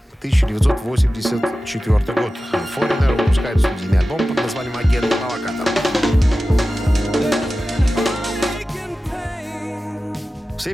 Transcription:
0.32 A#3 D4 F4 G4 F5 F6, kick, ride
0.43 snare
0.51 ride
0.61 A#3 D4 F4 A4, kick
0.69 snare, ride
0.88 ride
0.98 kick
1.07 ride
1.16 ride
1.25 A#3 D4 F4 A4, snare, ride
1.34 A#3 D4 F4 A4
1.43 snare, ride
1.53 snare
1.62 ride
1.80 ride
1.90 kick
1.98 ride
2.08 A#3 D4 F4 A4, snare
2.17 snare, ride
2.27 ride
2.35 open hi-hat
2.54 snare, ride
2.64 ride
2.72 open hi-hat
2.82 A#3 D4 F4 A4, snare, ride
2.90 snare, ride
3.00 kick
3.09 A#3 D4 F4 A4, snare, ride
3.19 A#3 D4 F4 A4, snare, ride
3.27 kick, ride
3.37 snare
3.46 ride
3.55 A#3 D4 F4 A4, kick
3.64 snare, ride
3.82 ride
3.92 kick
4.01 ride
4.11 ride
4.19 A#3 D4 F4 A4, snare, ride
4.29 A#3 D4 F4 A4
4.37 snare, ride
4.47 snare
4.56 ride
4.74 ride
4.84 kick
4.93 ride
5.03 A#3 D4 F4 A4, snare
5.11 snare, ride
5.21 ride
5.30 open hi-hat
5.48 ride
5.66 snare, ride
5.76 snare, ride
5.85 snare, ride
5.95 snare, ride
6.03 A#3 D4 F4 A4, snare, ride
6.13 kick
6.21 C5 A#6, kick, ride
6.32 snare
6.40 ride
6.50 A#3 D4 F4 A4, kick
6.59 snare, ride
6.77 ride
6.87 kick
6.95 ride
7.05 ride
7.14 A#3 D4 F4 A4, snare, ride
7.24 A#3 D4 F4 A4
7.32 snare, ride
7.42 snare
7.50 ride
7.69 ride
7.79 kick
7.87 ride
7.97 A#3 D4 F4 A4, snare
8.06 snare, ride
8.16 ride
8.24 open hi-hat
8.43 snare, ride
8.52 ride

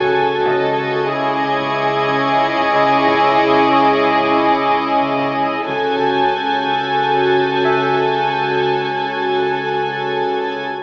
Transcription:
Already playing: C#2 C#3 C#4 F#4 A4 G#5
0.13 C#3
0.45 C#2 C#3 D#5 C#6 G#6, taiko
0.79 C#3
1.11 C#4 E4 G#4 D6
1.44 C#3
1.60 taiko
1.76 C#4
2.09 C#3, taiko
2.42 C#3
2.58 taiko
2.74 C#3 D#5 D#6
3.07 C#3, taiko
3.39 C#3
3.72 C#4 C#6
4.04 C#3
4.21 taiko
4.38 C#4
4.69 C#3, taiko
5.01 C#3
5.18 taiko
5.35 C#3
5.67 C#2 C#3 F#4 A4 G#5 F#6 G6, taiko
6.00 C#3
6.33 C#4
6.65 C#3
6.98 C#4
7.31 C#3
7.63 C#3 E5 E6
7.96 C#3
8.29 C#3
8.61 C#3 G#5 F#6
8.83 G#6
8.94 C#4
9.27 C#3
9.60 C#4
9.92 C#3
10.24 C#3
10.57 C#3

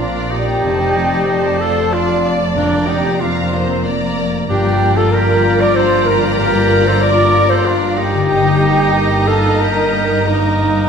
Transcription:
Already playing: A#1 A#2 F3 C4 F4 A#4 D5
0.00 D4 F4 C5 D5 F5 A#5
0.15 A#4
0.31 D#4 G4 G5
0.48 C4
0.64 F1 F2 A3 C4 D5 A5
0.81 C3
0.96 C4
1.28 A4 C5 D5 A5
1.44 C5
1.60 F4 A4 C5 D5 A5
1.76 A5
1.92 D4 F4 C5 D5 F5
2.08 A4
2.25 D5
2.40 C4
2.55 F2 A#3 D4 D5 A#5
2.72 C3
2.87 C4 D#4 G4 G5
3.20 C4 D4 F4 F5
3.37 C5
3.53 C5 D5
3.69 C6
3.85 A#3 C5 D5 A#5
4.33 C4
4.48 G1 G2 A#3 D4 F4 G4 D5 G5 A#5
4.65 F3
4.81 A#3
4.96 F4 A4 A5
5.12 G4 A#4 A#5
5.28 F4
5.43 F5
5.60 A#4 D5 D6
5.75 A4 C5 C6
5.91 F4
6.05 A#3 G4 A#4 A#5
6.38 G2 G4 A#4 A#5
6.55 A#3
6.86 A4 C5 C6
7.01 A#4 D5 D6
7.18 F4
7.34 F5
7.49 A4 C5 C6
7.65 D4 F4 F5
7.81 F4
7.97 A#3 D#4 G4 G5
8.14 D3
8.29 G1 G2 A#3 D#4 D#5 A#5
8.45 G3
8.61 A#3
8.78 D#4
9.10 D#4
9.26 F4 A4 D#5 A5
9.43 A#5
9.59 G4 A#4 A#5
9.77 D#4
9.92 A#3
10.11 G3
10.27 G2 A#3 D#4 D#5
10.45 A#3
10.61 G3
10.78 D#4

